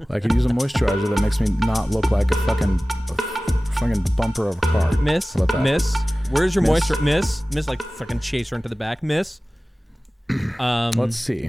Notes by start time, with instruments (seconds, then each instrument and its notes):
0.30 fm bass G#1, kick, low woodblock, shaker
0.48 shaker
0.60 shaker
0.76 kick, low woodblock, shaker
0.88 cross-stick, shaker
1.05 shaker
1.17 fm bass G#1, low woodblock, shaker
1.34 shaker
1.46 shaker
1.62 low woodblock, shaker
1.75 shaker
1.92 shaker
2.03 fm bass B1, low woodblock, shaker
2.21 shaker
2.32 cross-stick, shaker
2.49 low woodblock, shaker
2.61 kick, shaker
2.79 shaker
2.90 low woodblock, shaker
3.07 shaker
3.19 cross-stick, shaker
3.35 low woodblock, shaker
3.48 fm bass G#1, kick, shaker
3.65 shaker
3.77 low woodblock, shaker
3.94 shaker
4.05 kick, shaker
4.22 low woodblock, shaker
4.35 shaker
4.52 shaker
4.63 fm bass D#2, cross-stick, low woodblock, shaker
4.81 shaker
4.92 fm bass G#1, kick, shaker
5.08 low woodblock, shaker
5.21 shaker
5.38 kick, shaker
5.49 cross-stick, low woodblock, shaker
5.67 shaker
5.78 fm bass G#1, shaker
5.95 low woodblock, shaker
6.08 shaker
6.25 shaker
6.36 low woodblock, shaker
6.53 shaker
6.65 fm bass G#1, shaker
6.82 low woodblock, shaker
6.93 cross-stick, shaker
7.11 shaker
7.22 fm bass G#1, kick, low woodblock, shaker
7.40 shaker
7.52 shaker
7.68 low woodblock, shaker
7.80 cross-stick, shaker
7.98 shaker
8.09 fm bass G#1, kick, low woodblock, shaker
8.27 shaker
8.39 shaker
8.55 low woodblock, shaker
8.67 kick, shaker
8.84 shaker
8.96 low woodblock, shaker
9.13 shaker
9.25 fm bass D#2, cross-stick, shaker
9.41 low woodblock, shaker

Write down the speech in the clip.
I could use a moisturizer that makes me not look like a fucking, a f- fucking bumper of a car. Miss, How about that? Miss, where's your Miss? moisture? Miss, Miss, like fucking chase her into the back. Miss. Um, Let's see.